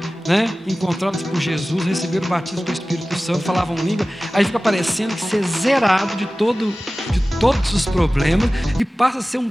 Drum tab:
CC |----------------|----------------|----------------|----------------|
HH |x-oxx-oxx-oxx-ox|x-oxx-oxx-oxx-ox|x-oxx-oxx-oxx-ox|x-oxx-ox--------|
TB |x-xxx-xxx-xxx-xx|x-xxx-xxx-xxx-xx|x-xxx-xxx-xxx-xx|x-xxx-xx--------|
CP |x---x---x---x---|x---x---x---x---|x-x-x-x-x-x-x-x-|xxxxxxxx--------|
SD |----------------|----------------|----------------|--------------oo|
T2 |----------------|----------------|----------------|----------------|
BD |----------------|----------------|o---o---o---o---|o---o-----------|

CC |x---------------|
HH |x-oxx-oxx-oxx-ox|
TB |xxxxxxxxxxxxxxxx|
CP |----xx------x---|
SD |----------------|
T2 |o--o--o--o--o--o|
BD |o---o---o---o---|